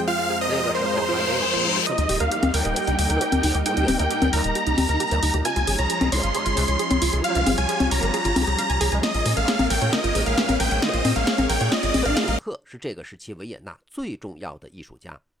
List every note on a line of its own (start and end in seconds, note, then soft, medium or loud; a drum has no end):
0.00 1.83 F2 medium
0.00 1.83 F3 medium
0.00 1.83 G#3 medium
0.00 1.83 C4 medium
0.08 0.16 F4 medium
0.08 1.85 A#4 medium
0.08 0.37 F5 loud
0.19 0.27 F4 medium
0.30 0.36 G#4 medium
0.41 0.47 C5 medium
0.41 0.71 D#5 medium
0.52 0.58 G#4 medium
0.64 0.72 C5 medium
0.75 1.78 C5 loud
0.75 0.80 C5 loud
0.86 0.92 F5 medium
0.97 1.01 G#4 medium
0.97 reverse cymbal medium
1.09 1.17 F4 medium
1.20 1.25 F5 medium
1.31 1.36 F5 medium
1.42 1.45 G#5 medium
1.53 1.59 F4 medium
1.65 1.68 F4 medium
1.76 1.84 C5 medium
1.87 5.41 G3 medium
1.87 5.41 A#3 medium
1.87 5.41 D#4 medium
1.87 1.95 D#4 medium
1.87 2.16 D#5 medium
1.87 closed hi-hat medium
1.87 riser medium
1.98 2.06 D#2 medium
1.98 2.06 D#4 medium
1.98 closed hi-hat soft
2.09 2.17 D#1 medium
2.09 2.15 G4 medium
2.09 open hi-hat loud
2.20 2.29 D#2 medium
2.20 2.26 A#4 medium
2.20 2.50 F5 medium
2.20 closed hi-hat medium
2.32 2.37 G4 medium
2.32 closed hi-hat medium
2.43 2.51 D#2 medium
2.43 2.51 A#4 medium
2.43 closed hi-hat medium
2.43 high conga medium
2.54 2.62 D#2 medium
2.54 2.59 A#4 medium
2.54 3.57 G5 loud
2.54 open hi-hat loud
2.65 2.73 D#1 medium
2.65 2.71 D#5 medium
2.65 closed hi-hat medium
2.76 2.80 G4 medium
2.76 closed hi-hat medium
2.87 2.96 C#2 medium
2.87 2.96 D#4 medium
2.87 closed hi-hat medium
2.99 3.07 D#2 loud
2.99 3.04 G4 medium
2.99 open hi-hat loud
3.10 3.18 D#2 medium
3.10 3.15 A#4 medium
3.10 closed hi-hat medium
3.21 3.27 G4 medium
3.21 closed hi-hat medium
3.32 3.40 D#2 medium
3.32 3.41 A#4 medium
3.32 closed hi-hat medium
3.32 high conga medium
3.43 3.52 D#2 medium
3.43 3.52 D#4 medium
3.43 open hi-hat loud
3.55 3.63 D#2 medium
3.55 3.58 G4 medium
3.55 closed hi-hat medium
3.66 3.74 D#4 medium
3.66 3.96 G5 loud
3.66 closed hi-hat medium
3.77 3.85 D#2 medium
3.77 3.85 D#4 medium
3.77 closed hi-hat medium
3.88 3.96 D#1 loud
3.88 3.94 G4 medium
3.88 open hi-hat loud
3.88 high conga medium
3.99 4.08 D#2 medium
3.99 4.05 A#4 medium
3.99 4.29 G5 medium
3.99 closed hi-hat medium
4.11 4.16 G4 medium
4.11 closed hi-hat medium
4.22 4.30 D#2 medium
4.22 4.30 A#4 medium
4.22 closed hi-hat medium
4.22 high conga medium
4.33 4.41 D#2 loud
4.33 4.39 A#4 loud
4.33 5.36 A#5 loud
4.33 open hi-hat loud
4.44 4.52 D#1 medium
4.44 4.50 D#5 medium
4.44 closed hi-hat soft
4.55 4.59 G4 medium
4.55 closed hi-hat medium
4.67 4.75 C#2 medium
4.67 4.75 D#4 medium
4.67 closed hi-hat medium
4.78 4.86 D#2 loud
4.78 4.83 G4 medium
4.78 open hi-hat loud
4.78 high conga medium
4.89 4.97 D#2 medium
4.89 4.95 A#4 medium
4.89 closed hi-hat soft
5.00 5.06 G4 medium
5.00 closed hi-hat medium
5.11 5.20 D#2 medium
5.11 5.20 A#4 medium
5.11 closed hi-hat medium
5.23 5.31 D#2 medium
5.23 5.31 D#4 medium
5.23 open hi-hat loud
5.34 5.42 D#2 medium
5.34 5.37 G4 medium
5.34 closed hi-hat soft
5.45 9.00 F3 medium
5.45 7.22 G#3 medium
5.45 9.00 C#4 medium
5.45 5.53 F4 medium
5.45 5.75 G#5 loud
5.45 closed hi-hat medium
5.56 5.64 C#2 medium
5.56 5.64 F4 medium
5.56 closed hi-hat soft
5.67 5.76 G#1 loud
5.67 5.73 G#4 medium
5.67 open hi-hat loud
5.79 5.87 C#2 medium
5.79 5.84 C#5 medium
5.79 6.08 A#5 medium
5.79 closed hi-hat medium
5.90 5.95 G#4 medium
5.90 closed hi-hat medium
6.01 6.09 C#2 medium
6.01 6.09 C#5 medium
6.01 closed hi-hat soft
6.01 high conga medium
6.12 6.20 C#2 loud
6.12 6.18 C#5 loud
6.12 7.15 C6 loud
6.12 open hi-hat loud
6.23 6.32 G#1 medium
6.23 6.29 F5 medium
6.23 closed hi-hat soft
6.35 6.38 G#4 medium
6.35 closed hi-hat medium
6.46 6.54 G#1 medium
6.46 6.54 F4 medium
6.46 closed hi-hat soft
6.57 6.65 C#2 medium
6.57 6.62 G#4 medium
6.57 open hi-hat loud
6.68 6.76 C#2 loud
6.68 6.74 C#5 medium
6.68 closed hi-hat soft
6.79 6.85 G#4 medium
6.79 closed hi-hat medium
6.91 6.99 C#2 medium
6.91 6.99 C#5 medium
6.91 closed hi-hat medium
6.91 high conga medium
7.02 7.10 C#2 medium
7.02 7.10 F4 medium
7.02 open hi-hat loud
7.13 7.21 C#2 medium
7.13 7.16 G#4 medium
7.13 closed hi-hat soft
7.24 9.01 G3 medium
7.24 7.32 F4 medium
7.24 7.54 F5 loud
7.24 closed hi-hat medium
7.35 7.44 C#2 medium
7.35 7.44 F4 medium
7.35 closed hi-hat soft
7.47 7.55 G#1 loud
7.47 7.52 G#4 medium
7.47 open hi-hat loud
7.47 high conga medium
7.58 7.66 C#2 medium
7.58 7.63 C#5 medium
7.58 7.87 G#5 medium
7.58 closed hi-hat soft
7.69 7.74 G#4 medium
7.69 closed hi-hat medium
7.80 7.88 C#2 medium
7.80 7.88 C#5 medium
7.80 closed hi-hat soft
7.80 high conga medium
7.91 8.00 C#2 medium
7.91 7.97 C#5 medium
7.91 8.94 A#5 loud
7.91 open hi-hat loud
8.02 8.11 G#1 medium
8.02 8.08 F5 medium
8.02 closed hi-hat soft
8.14 8.17 G#4 medium
8.14 closed hi-hat medium
8.25 8.33 G#1 medium
8.25 8.33 F4 medium
8.25 closed hi-hat soft
8.36 8.44 C#2 loud
8.36 8.42 F4 medium
8.36 open hi-hat loud
8.36 high conga medium
8.47 8.55 C#2 medium
8.47 8.53 G#4 medium
8.47 closed hi-hat soft
8.58 8.67 F5 loud
8.58 closed hi-hat medium
8.70 8.78 C#2 medium
8.70 8.75 G#5 loud
8.70 closed hi-hat soft
8.81 8.89 C#2 loud
8.81 8.86 G#4 loud
8.81 open hi-hat loud
8.92 9.00 C#2 medium
8.92 8.97 G#5 medium
8.92 closed hi-hat soft
9.03 12.39 G#3 medium
9.03 12.39 A#3 medium
9.03 12.39 C#4 medium
9.03 9.11 F4 medium
9.03 9.33 D#5 medium
9.03 snare soft
9.03 closed hi-hat medium
9.14 9.23 A#1 medium
9.14 9.23 F4 medium
9.14 closed hi-hat soft
9.26 9.34 A#2 loud
9.26 9.31 G#4 medium
9.26 open hi-hat loud
9.37 9.45 A#1 medium
9.37 9.42 A#4 medium
9.37 9.66 F5 medium
9.37 closed hi-hat soft
9.48 9.53 G#4 medium
9.48 snare soft
9.48 closed hi-hat medium
9.59 9.67 A#1 medium
9.59 9.67 A#4 medium
9.59 closed hi-hat soft
9.59 high conga medium
9.70 9.79 A#1 loud
9.70 9.76 A#4 medium
9.70 9.91 G5 medium
9.70 open hi-hat loud
9.82 9.90 A#2 medium
9.82 9.87 C#5 medium
9.82 closed hi-hat soft
9.93 10.01 F4 medium
9.93 10.22 D#5 medium
9.93 snare medium
9.93 closed hi-hat medium
10.04 10.12 G#1 medium
10.04 10.12 F4 medium
10.04 closed hi-hat soft
10.15 10.23 A#1 loud
10.15 10.21 G#4 medium
10.15 open hi-hat loud
10.26 10.35 A#1 medium
10.26 10.32 A#4 medium
10.26 10.56 F5 medium
10.26 closed hi-hat soft
10.37 10.43 G#4 medium
10.37 snare medium
10.37 closed hi-hat medium
10.49 10.57 A#1 medium
10.49 10.57 A#4 medium
10.49 closed hi-hat soft
10.49 high conga medium
10.60 10.68 A#1 loud
10.60 10.65 A#4 loud
10.60 10.81 G5 medium
10.60 open hi-hat loud
10.71 10.79 A#1 medium
10.71 10.77 C#5 medium
10.71 closed hi-hat soft
10.82 10.90 F4 medium
10.82 11.12 D#5 loud
10.82 snare medium
10.82 closed hi-hat medium
10.93 11.02 A#1 medium
10.93 11.02 F4 medium
10.93 closed hi-hat soft
11.05 11.13 A#2 loud
11.05 11.10 G#4 medium
11.05 open hi-hat loud
11.05 high conga medium
11.16 11.24 A#1 medium
11.16 11.21 A#4 medium
11.16 11.46 F5 medium
11.16 closed hi-hat medium
11.27 11.33 G#4 medium
11.27 snare medium
11.27 closed hi-hat medium
11.38 11.46 A#1 medium
11.38 11.47 A#4 medium
11.38 closed hi-hat medium
11.38 high conga medium
11.49 11.58 A#1 loud
11.49 11.55 A#4 loud
11.49 11.70 G5 medium
11.49 open hi-hat loud
11.61 11.69 A#2 loud
11.61 11.66 C#5 medium
11.61 closed hi-hat soft
11.72 11.80 F4 medium
11.72 12.02 D#5 loud
11.72 snare medium
11.72 closed hi-hat medium
11.83 11.91 G#1 medium
11.83 11.91 F4 medium
11.83 closed hi-hat medium
11.94 12.02 A#1 loud
11.94 12.00 G#4 medium
11.94 open hi-hat loud
11.94 high conga medium
12.05 12.14 A#1 medium
12.05 12.11 A#4 medium
12.05 12.35 F5 loud
12.05 closed hi-hat medium
12.17 12.22 G#4 medium
12.17 snare medium
12.17 closed hi-hat medium
12.28 12.36 A#1 medium
12.28 12.36 A#4 medium
12.28 closed hi-hat medium